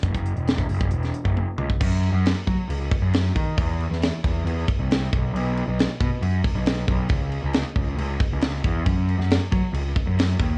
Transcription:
<<
  \new Staff \with { instrumentName = "Picked electric bass" } { \clef bass \time 4/4 \key fis \mixolydian \tempo 4 = 136 fis,,8. e,,8. fis,,8 e,,8 r16 fis,,8 r16 cis,16 r16 | fis,8. fis,8 r16 fis16 r16 cis,8 r16 fis,8. dis8 | e,8. e,8 r16 e,8 e,8 r16 c,8. b,,8 | b,,8. b,,8 r16 b,16 r16 fis,8 r16 b,,8. b,,8 |
cis,8. cis,8 r16 cis,8 cis,8 r16 cis,8. e,8 | fis,8. fis,8 r16 fis16 r16 cis,8 r16 fis,8. dis,8 | }
  \new DrumStaff \with { instrumentName = "Drums" } \drummode { \time 4/4 <hh bd>16 <hh bd>16 hh16 hh16 <hh sn>16 <hh bd>16 hho16 bd16 hh16 <hh sn>16 hh16 bd16 tommh8 toml16 bd16 | <cymc bd>8 cymc8 <cymc sn>8 <cymc bd>8 cymc8 <cymc bd>8 <cymc sn>16 sn16 <cymc bd>8 | <cymc bd>8 cymc16 sn16 <cymc sn>8 <cymc bd>8 cymc8 <cymc bd>8 <cymc sn>16 sn16 <cymc bd>8 | cymc8 cymc8 <cymc sn>8 <cymc bd>8 cymc8 <cymc bd>8 <cymc sn>16 sn16 <cymc bd>8 |
<cymc bd>8 cymc8 <cymc sn>8 <cymc bd>8 cymc8 <cymc bd>8 <cymc sn>16 sn16 <cymc bd>8 | <cymc bd>8 cymc16 sn16 <cymc sn>8 <cymc bd>8 cymc8 <cymc bd>8 <cymc sn>16 sn16 <cymc bd>8 | }
>>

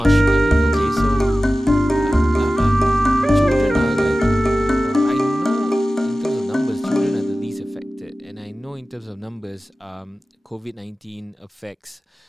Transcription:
<<
  \new Staff \with { instrumentName = "Clarinet" } { \time 7/8 \key g \minor \tempo 4 = 121 bes'4. g'8 g'4 r8 | f'8 ees'8 f'4 g'4. | d''8 c''8 bes'8 bes'8 a'4. | g'2 r4. |
r2. r8 | r2. r8 | }
  \new Staff \with { instrumentName = "Kalimba" } { \time 7/8 \key g \minor d'8 g'8 bes8 g'8 bes8 g'8 c'8 | d'8 g'8 bes8 g'8 bes8 g'8 c'8 | d'8 g'8 bes8 g'8 bes8 g'8 c'8 | d'8 g'8 bes8 g'8 bes8 g'8 c'8 |
<g bes d' g'>2.~ <g bes d' g'>8~ | <g bes d' g'>2.~ <g bes d' g'>8 | }
  \new Staff \with { instrumentName = "Upright bass" } { \clef bass \time 7/8 \key g \minor g,,4 d,4 g,,4. | g,,4 d,4 g,,4. | g,,4 d,4 g,,4. | r2. r8 |
r2. r8 | r2. r8 | }
>>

